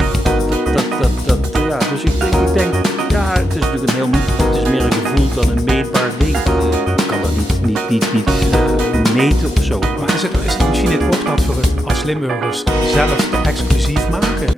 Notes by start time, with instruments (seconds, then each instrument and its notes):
Already playing: fm electric piano C#4 F4 F#4 A#4
0.00 analog synth bass F#1, clean electric guitar C#4 F#4 A#4 D#5, kick, open hi-hat
0.14 muted clean electric guitar stroke, kick, shaker
0.25 analog synth bass G#1, fm electric piano B3 D#4 F#4 A#4, clean electric guitar D#4 F#4 B4 D#5, kick, closed hi-hat, shaker
0.40 shaker
0.51 clean electric guitar D#4 F#4 B4 D#5, closed hi-hat
0.66 analog synth bass C#2, clean electric guitar D#4 F#4 B4 D#5, shaker
0.77 muted clean electric guitar stroke, snare, clap, closed hi-hat, shaker
0.92 clean electric guitar D#4 F#4 B4 D#5, shaker
1.03 analog synth bass B1, kick, open hi-hat, shaker
1.18 muted clean electric guitar stroke, shaker
1.29 analog synth bass C#2, kick, closed hi-hat, shaker
1.44 muted clean electric guitar stroke, closed hi-hat, shaker
1.55 clean electric guitar D#4 F#4 B4 D#5, kick, closed hi-hat
1.69 muted clean electric guitar stroke, shaker
1.80 clean electric guitar D#4 F#4 B4 D#5, snare, clap, closed hi-hat, shaker
1.95 muted clean electric guitar stroke, shaker
2.07 analog synth bass C#2, muted clean electric guitar stroke, kick, open hi-hat
2.21 clean electric guitar D#4 F#4 B4 F5, shaker
2.32 analog synth bass D#2, fm electric piano C#4 F4 F#4 A#4, clean electric guitar C#4 F#4 A#4 D#5, kick, closed hi-hat, shaker
2.47 muted clean electric guitar stroke, shaker
2.58 clean electric guitar C#4 F#4 A#4 D#5, closed hi-hat, shaker
2.73 analog synth bass F#2, clean electric guitar C#4 F#4 A#4 D#5, shaker
2.84 snare, clap, closed hi-hat, shaker
2.99 clean electric guitar C#4 F#4 A#4 D#5, shaker
3.10 analog synth bass D#2, muted clean electric guitar stroke, kick, open hi-hat, shaker
3.25 muted clean electric guitar stroke, shaker
3.36 analog synth bass F#2, kick, closed hi-hat, shaker
3.51 muted clean electric guitar stroke, closed hi-hat, shaker
3.62 clean electric guitar C#4 F#4 A#4 D#5, kick, closed hi-hat, shaker
3.76 muted clean electric guitar stroke, shaker
3.87 muted clean electric guitar stroke, snare, clap, closed hi-hat, shaker
4.02 muted clean electric guitar stroke, shaker
4.13 analog synth bass F#1, clean electric guitar C#4 F#4 A#4 D#5, kick, open hi-hat, shaker
4.28 clean electric guitar C#4 F#4 A#4 D#5, kick, shaker
4.39 analog synth bass G#1, fm electric piano B3 D#4 F#4 A#4, clean electric guitar B3 F#4 G#4 D#5, kick, closed hi-hat, shaker
4.54 muted clean electric guitar stroke, shaker
4.65 clean electric guitar B3 F#4 G#4 D#5, closed hi-hat
4.80 analog synth bass C#2, clean electric guitar B3 F#4 G#4 D#5, closed hi-hat, shaker
4.91 muted clean electric guitar stroke, snare, clap, closed hi-hat, shaker
5.05 clean electric guitar B3 F#4 G#4 D#5, shaker
5.17 analog synth bass B1, muted clean electric guitar stroke, kick, open hi-hat, shaker
5.32 muted clean electric guitar stroke, shaker
5.43 analog synth bass C#2, kick, closed hi-hat, shaker
5.57 muted clean electric guitar stroke, shaker
5.68 clean electric guitar B3 F#4 G#4 D#5, kick, closed hi-hat
5.83 muted clean electric guitar stroke, shaker
5.94 clean electric guitar B3 F#4 G#4 D#5, snare, clap, closed hi-hat, shaker
6.09 muted clean electric guitar stroke, shaker
6.20 analog synth bass C#2, muted clean electric guitar stroke, kick, open hi-hat
6.35 clean electric guitar B3 F#4 G#4 F5, shaker
6.46 analog synth bass D#2, fm electric piano C#4 F4 F#4 A#4, clean electric guitar C#4 F#4 A#4 D#5, kick, closed hi-hat, shaker
6.61 muted clean electric guitar stroke, shaker
6.72 clean electric guitar C#4 F#4 A#4 D#5, closed hi-hat
6.86 analog synth bass F#2, clean electric guitar C#4 F#4 A#4 D#5, shaker
6.98 snare, clap, closed hi-hat, shaker
7.12 clean electric guitar C#4 F#4 A#4 D#5, shaker
7.24 analog synth bass D#2, muted clean electric guitar stroke, open hi-hat, shaker
7.38 muted clean electric guitar stroke, shaker
7.49 analog synth bass F#2, kick, closed hi-hat, shaker
7.64 muted clean electric guitar stroke, shaker
7.75 clean electric guitar C#4 F#4 A#4 D#5, closed hi-hat
7.90 muted clean electric guitar stroke, shaker
8.01 snare, clap, closed hi-hat, shaker
8.16 muted clean electric guitar stroke, shaker
8.27 analog synth bass F#1, clean electric guitar C#4 F#4 A#4 D#5, fm electric piano C#4 F4 F#4 A#4, kick, open hi-hat
8.42 muted clean electric guitar stroke, kick, shaker
8.52 analog synth bass G#1, fm electric piano B3 D#4 F#4 A#4, clean electric guitar D#4 F#4 B4 D#5, kick, closed hi-hat, shaker
8.68 muted clean electric guitar stroke, shaker
8.79 clean electric guitar D#4 F#4 B4 D#5, closed hi-hat
8.93 analog synth bass C#2, clean electric guitar D#4 F#4 B4 D#5, shaker
9.05 snare, clap, closed hi-hat, shaker
9.19 clean electric guitar D#4 F#4 B4 D#5, shaker
9.31 analog synth bass B1, kick, open hi-hat, shaker
9.45 muted clean electric guitar stroke, shaker
9.56 analog synth bass C#2, kick, closed hi-hat, shaker
9.71 muted clean electric guitar stroke, shaker
9.82 clean electric guitar D#4 F#4 B4 D#5, kick, closed hi-hat
9.97 muted clean electric guitar stroke, shaker
10.08 clean electric guitar D#4 F#4 B4 D#5, snare, clap, closed hi-hat, shaker
10.23 muted clean electric guitar stroke, shaker
10.34 analog synth bass G#1, muted clean electric guitar stroke, kick, open hi-hat
10.48 clean electric guitar D#4 F#4 B4 F5, shaker
10.59 analog synth bass A#1, fm electric piano B3 D4 F4 G#4, clean electric guitar B3 F4 G#4 D5, kick, closed hi-hat, shaker
10.74 muted clean electric guitar stroke, shaker
10.86 clean electric guitar B3 F4 G#4 D5, closed hi-hat, shaker
11.00 analog synth bass D2, clean electric guitar B3 F4 G#4 D5, shaker
11.12 snare, clap, closed hi-hat, shaker
11.26 clean electric guitar B3 F4 G#4 D5, shaker
11.38 analog synth bass C#2, kick, open hi-hat, shaker
11.52 muted clean electric guitar stroke, shaker
11.64 analog synth bass D2, kick, closed hi-hat, shaker
11.78 muted clean electric guitar stroke, shaker
11.89 clean electric guitar B3 F4 G#4 D5, kick, closed hi-hat, shaker
12.05 shaker
12.15 muted clean electric guitar stroke
12.29 clean electric guitar B3 F4 G#4 D5
12.41 clean electric guitar B3 F4 G#4 D5
12.56 muted clean electric guitar stroke
12.66 analog synth bass G#1, fm electric piano B3 D#4 F#4 A#4, clean electric guitar D#4 F#4 B4 D#5, kick, crash, shaker
12.82 muted clean electric guitar stroke, shaker
12.93 analog synth bass G#1, clean electric guitar D#4 F#4 B4 D#5, closed hi-hat, shaker
13.07 clean electric guitar D#4 F#4 B4 D#5, closed hi-hat, shaker
13.19 muted clean electric guitar stroke, snare, clap, closed hi-hat, shaker
13.33 analog synth bass A#1, clean electric guitar D#4 F#4 B4 D#5, shaker
13.45 kick, open hi-hat
13.59 analog synth bass B1, muted clean electric guitar stroke, shaker
13.70 analog synth bass B1, kick, closed hi-hat, shaker
13.85 muted clean electric guitar stroke, closed hi-hat, shaker
13.96 analog synth bass G#1, clean electric guitar D#4 F#4 B4 D#5, kick, closed hi-hat
14.10 muted clean electric guitar stroke, shaker
14.22 analog synth bass F#1, clean electric guitar D#4 F#4 B4 D#5, snare, clap, closed hi-hat, shaker
14.36 muted clean electric guitar stroke, shaker
14.48 analog synth bass C#2, muted clean electric guitar stroke, kick, open hi-hat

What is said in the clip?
Dat, dat, dat, dat, eh, ja, dus ik, ik, ik denk, ja, het is natuurlijk een heel, het is meer een gevoel dan een meetbaar ding. Ik kan dat niet, niet, niet, niet eh, meten of zo. Maar, Maar is het, is het misschien niet ook dat we het als Limburgers zelf te exclusief maken?